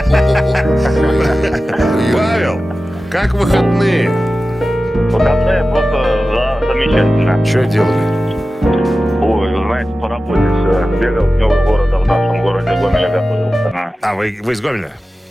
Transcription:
0.06 1.46 C2 medium
0.12 0.96 G4 medium
0.12 0.94 A#4 medium
0.12 0.97 D#5 medium
0.65 1.77 D#3 soft
0.65 1.77 G3 soft
0.69 1.79 A#3 soft
0.69 0.97 D#4 soft
0.96 1.76 D#4 soft
0.96 1.76 G4 soft
0.96 1.82 A#4 medium
1.52 muted upright bass stroke soft
1.78 3.19 F2 medium
1.78 3.49 D#3 soft
1.78 3.49 G3 soft
1.78 3.49 A3 soft
1.78 3.20 A4 soft
1.78 3.49 D5 medium
1.83 3.47 C4 soft
1.83 3.47 D#4 soft
3.22 3.46 B1 medium
3.43 6.88 D3 soft
3.43 4.93 F3 soft
3.49 4.89 A#1 medium
3.49 5.18 D4 medium
3.49 4.02 G4 medium
3.54 6.94 C4 soft
4.06 4.65 A4 medium
4.61 5.21 A#4 medium
4.94 5.18 A1 medium
4.94 6.92 F3 soft
4.94 6.93 A#3 soft
5.19 6.88 F1 medium
5.19 6.87 A4 soft
5.19 5.78 D#5 medium
5.75 6.05 D5 medium
6.04 6.63 C5 medium
6.62 6.89 A#4 medium
6.86 8.60 D#3 soft
6.86 8.62 G3 soft
6.91 8.32 A1 medium
6.91 8.64 A3 soft
6.91 7.79 D#4 medium
6.91 8.60 G4 soft
6.91 7.73 C5 medium
6.97 7.79 C4 medium
7.78 8.60 C4 soft
7.78 8.60 D#4 soft
7.78 8.66 A4 medium
8.37 muted upright bass stroke soft
8.62 10.30 D2 medium
8.62 10.34 D3 soft
8.62 10.35 F#3 soft
8.66 10.36 A#3 soft
8.66 10.36 C4 soft
8.66 10.32 F4 soft
8.66 10.33 F#4 soft
8.66 10.05 A#4 medium
10.29 13.71 F3 soft
10.29 13.71 G3 soft
10.35 11.17 G1 medium
10.35 13.71 D3 soft
10.35 12.04 D4 soft
10.35 12.04 F4 soft
10.35 10.88 A4 medium
10.92 11.51 A#4 soft
11.20 12.02 F1 medium
11.50 12.08 D5 medium
12.05 12.88 A#1 medium
12.05 12.66 G5 medium
12.10 13.71 A#4 soft
12.10 13.51 D5 soft
12.67 13.71 C4 soft
12.67 12.95 F5 medium
12.92 13.71 A2 medium
12.92 13.52 D#5 medium
13.52 13.71 D5 medium

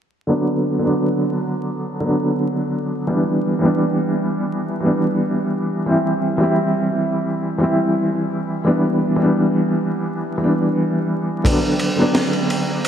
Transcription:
0.27 0.77 D3 medium
0.27 0.77 F#3 medium
0.27 0.78 B3 medium
0.27 0.78 D4 medium
0.79 1.98 D3 medium
0.79 1.98 F#3 medium
0.79 1.99 B3 medium
0.85 2.00 D4 medium
2.00 3.02 D3 medium
2.00 3.03 F#3 medium
2.00 3.04 B3 medium
2.06 3.05 D4 medium
3.07 3.56 E3 medium
3.07 3.57 G3 medium
3.07 3.57 B3 medium
3.07 3.58 D4 medium
3.59 4.77 E3 medium
3.59 4.78 G3 medium
3.63 4.79 B3 medium
3.63 4.80 D4 medium
4.80 5.82 E3 medium
4.80 5.83 G3 medium
4.80 5.84 B3 medium
4.86 5.85 D4 medium
5.86 6.35 E3 medium
5.86 6.36 G3 medium
5.86 6.36 C4 medium
5.86 6.37 E4 medium
6.38 7.56 E3 medium
6.38 7.57 G3 medium
6.42 7.58 C4 medium
6.42 7.59 E4 medium
7.58 8.60 E3 medium
7.58 8.61 G3 medium
7.58 8.62 C4 medium
7.64 8.63 E4 medium
8.65 9.14 E3 medium
8.65 9.14 G3 medium
8.65 9.15 B3 medium
8.65 9.15 D4 medium
9.16 10.35 E3 medium
9.16 10.36 G3 medium
9.16 10.37 B3 medium
9.22 10.38 D4 medium
10.38 11.40 E3 medium
10.38 11.41 G3 medium
10.38 11.42 B3 medium
10.44 11.43 D4 medium
11.44 11.93 D3 medium
11.44 11.94 F#3 medium
11.44 11.94 B3 medium
11.44 11.95 D4 medium
11.44 kick medium
11.44 ride medium
11.79 ride medium
11.96 12.88 D3 medium
11.96 12.88 F#3 medium
11.96 12.88 B3 medium
12.01 12.88 D4 medium
12.15 snare medium
12.15 ride medium
12.33 ride soft
12.50 ride medium
12.85 ride medium

